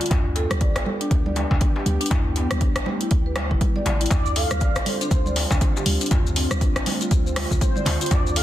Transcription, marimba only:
0, 0, Header, 1, 2, 480
1, 0, Start_track
1, 0, Tempo, 500000
1, 106, Time_signature, 4, 2, 24, 8
1, 8089, End_track
2, 0, Start_track
2, 0, Title_t, "Marimba"
2, 0, Program_c, 0, 12
2, 8, Note_on_c, 0, 65, 97
2, 95, Note_off_c, 0, 65, 0
2, 105, Note_on_c, 0, 62, 81
2, 234, Note_off_c, 0, 62, 0
2, 346, Note_on_c, 0, 69, 101
2, 423, Note_off_c, 0, 69, 0
2, 586, Note_on_c, 0, 74, 83
2, 663, Note_off_c, 0, 74, 0
2, 824, Note_on_c, 0, 69, 74
2, 902, Note_off_c, 0, 69, 0
2, 967, Note_on_c, 0, 62, 98
2, 1055, Note_off_c, 0, 62, 0
2, 1209, Note_on_c, 0, 74, 73
2, 1296, Note_off_c, 0, 74, 0
2, 1448, Note_on_c, 0, 62, 75
2, 1501, Note_off_c, 0, 62, 0
2, 1688, Note_on_c, 0, 67, 77
2, 1741, Note_off_c, 0, 67, 0
2, 1927, Note_on_c, 0, 62, 99
2, 2015, Note_off_c, 0, 62, 0
2, 2264, Note_on_c, 0, 59, 99
2, 2394, Note_off_c, 0, 59, 0
2, 2505, Note_on_c, 0, 62, 79
2, 2641, Note_off_c, 0, 62, 0
2, 2744, Note_on_c, 0, 57, 73
2, 2874, Note_off_c, 0, 57, 0
2, 2890, Note_on_c, 0, 64, 94
2, 2976, Note_off_c, 0, 64, 0
2, 3130, Note_on_c, 0, 71, 73
2, 3217, Note_off_c, 0, 71, 0
2, 3371, Note_on_c, 0, 64, 72
2, 3457, Note_off_c, 0, 64, 0
2, 3611, Note_on_c, 0, 74, 76
2, 3697, Note_off_c, 0, 74, 0
2, 3851, Note_on_c, 0, 64, 102
2, 3937, Note_off_c, 0, 64, 0
2, 3947, Note_on_c, 0, 62, 80
2, 4075, Note_off_c, 0, 62, 0
2, 4189, Note_on_c, 0, 69, 99
2, 4265, Note_off_c, 0, 69, 0
2, 4427, Note_on_c, 0, 74, 82
2, 4504, Note_off_c, 0, 74, 0
2, 4667, Note_on_c, 0, 69, 74
2, 4743, Note_off_c, 0, 69, 0
2, 4811, Note_on_c, 0, 62, 96
2, 4897, Note_off_c, 0, 62, 0
2, 5050, Note_on_c, 0, 74, 71
2, 5136, Note_off_c, 0, 74, 0
2, 5291, Note_on_c, 0, 62, 76
2, 5342, Note_off_c, 0, 62, 0
2, 5531, Note_on_c, 0, 67, 79
2, 5582, Note_off_c, 0, 67, 0
2, 5771, Note_on_c, 0, 62, 100
2, 5857, Note_off_c, 0, 62, 0
2, 5866, Note_on_c, 0, 65, 99
2, 5943, Note_off_c, 0, 65, 0
2, 6108, Note_on_c, 0, 60, 104
2, 6235, Note_off_c, 0, 60, 0
2, 6347, Note_on_c, 0, 62, 80
2, 6482, Note_off_c, 0, 62, 0
2, 6590, Note_on_c, 0, 57, 76
2, 6717, Note_off_c, 0, 57, 0
2, 6732, Note_on_c, 0, 65, 96
2, 6818, Note_off_c, 0, 65, 0
2, 6971, Note_on_c, 0, 72, 74
2, 7057, Note_off_c, 0, 72, 0
2, 7212, Note_on_c, 0, 65, 78
2, 7297, Note_off_c, 0, 65, 0
2, 7454, Note_on_c, 0, 74, 78
2, 7538, Note_off_c, 0, 74, 0
2, 7694, Note_on_c, 0, 65, 101
2, 7778, Note_off_c, 0, 65, 0
2, 7792, Note_on_c, 0, 62, 83
2, 7917, Note_off_c, 0, 62, 0
2, 8027, Note_on_c, 0, 69, 98
2, 8089, Note_off_c, 0, 69, 0
2, 8089, End_track
0, 0, End_of_file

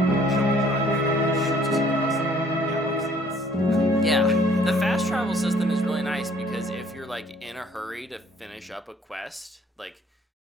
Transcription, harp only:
0, 0, Header, 1, 2, 480
1, 0, Start_track
1, 0, Key_signature, 3, "minor"
1, 0, Tempo, 816327
1, 48, Time_signature, 4, 2, 24, 8
1, 1009, Tempo, 884956
1, 1489, Tempo, 914634
1, 4728, End_track
2, 0, Start_track
2, 0, Title_t, "Harp"
2, 0, Program_c, 0, 46
2, 0, Note_on_c, 0, 56, 36
2, 0, Note_on_c, 0, 61, 32
2, 0, Note_on_c, 0, 64, 35
2, 0, Note_on_c, 0, 68, 37
2, 48, Note_on_c, 0, 49, 44
2, 201, Note_off_c, 0, 56, 0
2, 208, Note_on_c, 0, 56, 31
2, 358, Note_off_c, 0, 64, 0
2, 365, Note_on_c, 0, 64, 35
2, 517, Note_off_c, 0, 68, 0
2, 524, Note_on_c, 0, 68, 33
2, 674, Note_off_c, 0, 64, 0
2, 681, Note_on_c, 0, 64, 29
2, 837, Note_off_c, 0, 61, 0
2, 844, Note_on_c, 0, 61, 29
2, 1009, Note_off_c, 0, 56, 0
2, 1016, Note_on_c, 0, 56, 30
2, 1163, Note_off_c, 0, 61, 0
2, 1170, Note_on_c, 0, 61, 26
2, 1318, Note_off_c, 0, 64, 0
2, 1324, Note_on_c, 0, 64, 26
2, 1483, Note_off_c, 0, 68, 0
2, 1489, Note_on_c, 0, 68, 27
2, 1648, Note_off_c, 0, 64, 0
2, 1655, Note_on_c, 0, 64, 24
2, 1812, Note_off_c, 0, 61, 0
2, 1818, Note_on_c, 0, 61, 24
2, 1978, Note_on_c, 0, 42, 27
2, 1995, Note_off_c, 0, 49, 0
2, 1995, Note_off_c, 0, 68, 0
2, 1997, Note_off_c, 0, 64, 0
2, 1998, Note_off_c, 0, 56, 0
2, 2015, Note_on_c, 0, 54, 26
2, 2053, Note_on_c, 0, 57, 26
2, 2082, Note_off_c, 0, 61, 0
2, 2089, Note_on_c, 0, 61, 27
2, 2125, Note_on_c, 0, 66, 25
2, 2161, Note_on_c, 0, 73, 27
2, 3754, Note_off_c, 0, 61, 0
2, 3790, Note_off_c, 0, 66, 0
2, 3800, Note_off_c, 0, 57, 0
2, 3826, Note_off_c, 0, 73, 0
2, 3953, Note_off_c, 0, 54, 0
2, 4025, Note_off_c, 0, 42, 0
2, 4728, End_track
0, 0, End_of_file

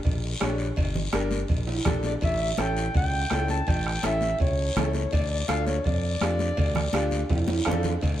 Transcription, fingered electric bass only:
0, 0, Header, 1, 2, 480
1, 0, Start_track
1, 0, Key_signature, -1, "minor"
1, 0, Tempo, 362757
1, 1022, Time_signature, 4, 2, 24, 8
1, 10850, End_track
2, 0, Start_track
2, 0, Title_t, "Fingered electric bass"
2, 0, Program_c, 0, 33
2, 70, Note_on_c, 0, 34, 91
2, 450, Note_off_c, 0, 34, 0
2, 549, Note_on_c, 0, 34, 83
2, 930, Note_off_c, 0, 34, 0
2, 1026, Note_on_c, 0, 31, 112
2, 1408, Note_off_c, 0, 31, 0
2, 1506, Note_on_c, 0, 31, 97
2, 1888, Note_off_c, 0, 31, 0
2, 1983, Note_on_c, 0, 34, 87
2, 2366, Note_off_c, 0, 34, 0
2, 2462, Note_on_c, 0, 34, 85
2, 2846, Note_off_c, 0, 34, 0
2, 2941, Note_on_c, 0, 33, 106
2, 3325, Note_off_c, 0, 33, 0
2, 3425, Note_on_c, 0, 33, 100
2, 3808, Note_off_c, 0, 33, 0
2, 3908, Note_on_c, 0, 37, 94
2, 4289, Note_off_c, 0, 37, 0
2, 4391, Note_on_c, 0, 37, 93
2, 4771, Note_off_c, 0, 37, 0
2, 4867, Note_on_c, 0, 33, 111
2, 5249, Note_off_c, 0, 33, 0
2, 5354, Note_on_c, 0, 33, 85
2, 5733, Note_off_c, 0, 33, 0
2, 5823, Note_on_c, 0, 37, 92
2, 6207, Note_off_c, 0, 37, 0
2, 6305, Note_on_c, 0, 37, 79
2, 6688, Note_off_c, 0, 37, 0
2, 6789, Note_on_c, 0, 38, 101
2, 7170, Note_off_c, 0, 38, 0
2, 7265, Note_on_c, 0, 38, 94
2, 7648, Note_off_c, 0, 38, 0
2, 7753, Note_on_c, 0, 41, 93
2, 8133, Note_off_c, 0, 41, 0
2, 8222, Note_on_c, 0, 41, 78
2, 8606, Note_off_c, 0, 41, 0
2, 8705, Note_on_c, 0, 38, 105
2, 9088, Note_off_c, 0, 38, 0
2, 9175, Note_on_c, 0, 38, 87
2, 9562, Note_off_c, 0, 38, 0
2, 9664, Note_on_c, 0, 41, 84
2, 10047, Note_off_c, 0, 41, 0
2, 10145, Note_on_c, 0, 41, 82
2, 10528, Note_off_c, 0, 41, 0
2, 10621, Note_on_c, 0, 38, 103
2, 10850, Note_off_c, 0, 38, 0
2, 10850, End_track
0, 0, End_of_file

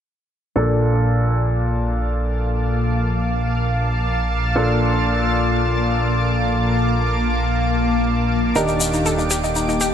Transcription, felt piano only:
0, 0, Header, 1, 2, 480
1, 0, Start_track
1, 0, Key_signature, -2, "major"
1, 0, Tempo, 500000
1, 9538, End_track
2, 0, Start_track
2, 0, Title_t, "Felt piano"
2, 0, Program_c, 0, 0
2, 535, Note_on_c, 0, 46, 68
2, 535, Note_on_c, 0, 58, 66
2, 535, Note_on_c, 0, 62, 64
2, 535, Note_on_c, 0, 69, 76
2, 4347, Note_off_c, 0, 46, 0
2, 4347, Note_off_c, 0, 58, 0
2, 4347, Note_off_c, 0, 62, 0
2, 4347, Note_off_c, 0, 69, 0
2, 4374, Note_on_c, 0, 58, 65
2, 4374, Note_on_c, 0, 62, 67
2, 4374, Note_on_c, 0, 69, 77
2, 4375, Note_on_c, 0, 46, 72
2, 8186, Note_off_c, 0, 58, 0
2, 8186, Note_off_c, 0, 62, 0
2, 8186, Note_off_c, 0, 69, 0
2, 8187, Note_off_c, 0, 46, 0
2, 8215, Note_on_c, 0, 51, 73
2, 8215, Note_on_c, 0, 62, 65
2, 8215, Note_on_c, 0, 63, 66
2, 8215, Note_on_c, 0, 67, 76
2, 9538, Note_off_c, 0, 51, 0
2, 9538, Note_off_c, 0, 62, 0
2, 9538, Note_off_c, 0, 63, 0
2, 9538, Note_off_c, 0, 67, 0
2, 9538, End_track
0, 0, End_of_file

